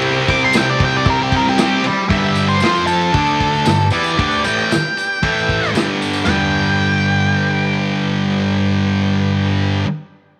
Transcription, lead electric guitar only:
\new Staff \with { instrumentName = "Lead electric guitar" } { \time 4/4 \key g \mixolydian \tempo 4 = 115 << { r8 d'''16 c'''16 g''16 d''16 g''16 d''16 bes'16 g'16 bes'16 g'16 g'4 | r1 | r1 | r1 |
r1 | } \\ { r2. r8 d''8 | e''8. c''8. a'2 d''8~ | d''8 g''2~ g''8 r4 | g''1~ |
g''1 | } >> }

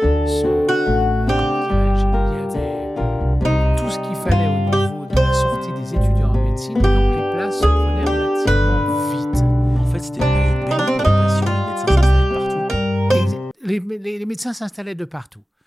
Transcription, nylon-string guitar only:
\new Staff \with { instrumentName = "Nylon-string guitar" } { \clef bass \time 2/4 \key g \minor \tempo 4 = 71 d8 <c' d' fis'>8 a8 <c' d' fis''>8 | g8 <f' g' bes'>8 d8 <f' g' bes'>8 | \key c \minor c8 g8 c8 g8 | g8 c8 g8 c8 |
b8 d'8 d8 d'8 | d8 d'8 g8 d'8 | c8 g8 c8 g8 | g8 c8 g8 c8 | }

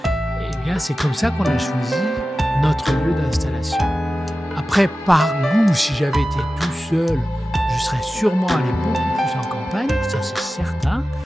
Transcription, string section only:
\new Staff \with { instrumentName = "String section" } { \time 4/4 \key a \minor \tempo 4 = 64 <c a g'>2. <dis c' a'>4 | <e d' gis'>2.~ <e d' gis'>8 <g a' c''>8~ | <g a' c''>2.~ <g a' c''>8 <d d' c''>8 | }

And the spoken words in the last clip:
eh bien, c'est comme ça qu'on a choisi notre lieu d'installation. Après, par goût, si j'avais été tout seul, je serais sûrement allé beaucoup plus en campagne, ça c'est certain,